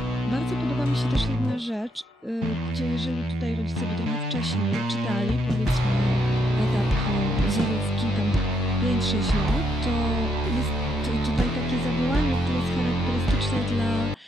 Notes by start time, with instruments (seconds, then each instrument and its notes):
Already playing: picked electric bass B1, distorted electric guitar B2
0.48 crash
0.86 crash
1.15 picked electric bass A1, distorted electric guitar A2, kick
1.45 snare, crash
2.42 distorted electric guitar E2
3.76 distorted electric guitar F2
4.05 distorted electric guitar D3
4.34 distorted electric guitar E2
4.53 distorted electric guitar G2
4.72 distorted electric guitar A#2, snare
5.29 distorted electric guitar B2, mid tom
5.49 snare
5.66 picked electric bass B0, distorted electric guitar B1, kick, crash
6.62 open hi-hat
6.91 picked electric bass C1, distorted electric guitar C2, kick
7.39 picked electric bass G1, distorted electric guitar G2, kick
7.58 snare, open hi-hat
8.34 picked electric bass F#1, distorted electric guitar F#2, kick, snare
8.53 open hi-hat
9.29 picked electric bass D1, distorted electric guitar D2, kick
9.48 kick, open hi-hat
10.44 open hi-hat
11.38 picked electric bass E1, distorted electric guitar E2, kick, snare, open hi-hat
12.14 picked electric bass F1, distorted electric guitar F2, kick, snare
12.34 open hi-hat
13.28 picked electric bass G1, distorted electric guitar G2, kick, open hi-hat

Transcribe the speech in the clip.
Bardzo podoba mi się też jedna rzecz, y, gdzie jeżeli tutaj rodzice by trochę wcześniej czytali, powiedzmy etap y, zerówki, tam 5-6 lat, to jest tutaj takie zawołanie, które jest charakterystyczne dla